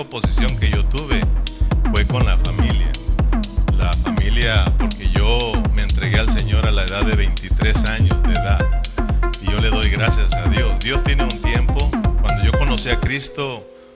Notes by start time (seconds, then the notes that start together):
0.24 F1, kick
0.38 high tom
0.48 closed hi-hat, mid tom
0.62 C2
0.73 kick
0.98 closed hi-hat
1.11 D#1, high tom
1.22 kick
1.47 closed hi-hat
1.60 F1
1.71 kick
1.85 high tom
1.96 A#1, closed hi-hat
2.10 mid tom
2.21 F1, kick
2.45 closed hi-hat, mid tom
2.59 C2, high tom
2.70 kick
2.94 closed hi-hat
3.08 D#1
3.19 kick
3.33 high tom
3.44 closed hi-hat
3.57 F1
3.68 kick
3.82 kick
3.93 A#1, closed hi-hat
4.06 high tom
4.17 F1, kick
4.42 closed hi-hat, mid tom
4.55 C2
4.66 kick
4.80 high tom
4.91 closed hi-hat
5.05 D#1
5.16 kick
5.40 closed hi-hat
5.54 F1, high tom
5.65 kick
5.89 A#1, closed hi-hat
6.03 mid tom
6.14 F1, kick
6.28 high tom
6.39 closed hi-hat, mid tom
6.52 C2
6.63 kick
6.88 closed hi-hat
7.01 D#1, high tom
7.12 kick
7.37 closed hi-hat
7.51 F1
7.62 kick
7.75 kick, high tom
7.86 closed hi-hat
8.00 F2
8.11 F1 F4, kick
8.24 high tom
8.35 F5, closed hi-hat, mid tom
8.49 C2
8.60 C5, kick
8.84 closed hi-hat
8.98 D#1 F4, high tom
9.09 kick
9.23 F4
9.34 closed hi-hat
9.47 F1 D#4
9.58 kick
9.72 C4, high tom
9.83 A#1, closed hi-hat
9.96 mid tom
10.07 F1 F4, kick
10.32 F5, closed hi-hat, mid tom
10.45 C2, high tom
10.56 C5, kick
10.81 closed hi-hat
10.95 D#1 F4
11.06 kick
11.19 F4, high tom
11.30 closed hi-hat
11.44 F1 D#4
11.55 kick
11.69 C4, kick
11.80 A#1, closed hi-hat
11.93 high tom
12.04 F1 F4, kick
12.29 F5, closed hi-hat, mid tom
12.42 C2
12.53 C5, kick
12.67 high tom
12.78 closed hi-hat
12.92 D#1 F4
13.03 kick